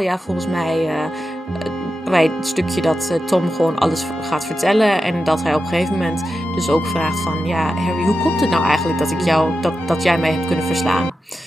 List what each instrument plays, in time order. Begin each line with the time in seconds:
0.25 cello F2, viola C4, violin G#4 C5
0.87 viola C4, violin G#4 C5
1.47 cello F2, viola C4, violin G#4 C5
2.03 viola C4, violin G#4 C5
2.59 cello F2, viola C4, violin G#4 C5
3.18 viola C4, violin G#4 C5
3.80 cello F2, viola C4, violin G#4 F5
4.45 viola C4, violin G#4
5.10 cello F2, viola C4, violin G#5
6.30 viola A#3, violin C6
6.87 viola G#3
7.47 viola G#3, violin F4 A#5
8.06 viola A#3, violin G4
8.66 viola C4, violin G#4
9.27 violin G#5
9.83 cello F2, violin A#4 G5
10.96 violin C5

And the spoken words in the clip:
Ja, volgens mij eh, bij het stukje dat eh, Tom gewoon alles gaat vertellen. En dat hij op een gegeven moment dus ook vraagt van... Ja, Harry, hoe komt het nou eigenlijk dat, ik jou, dat, dat jij mij hebt kunnen verslaan?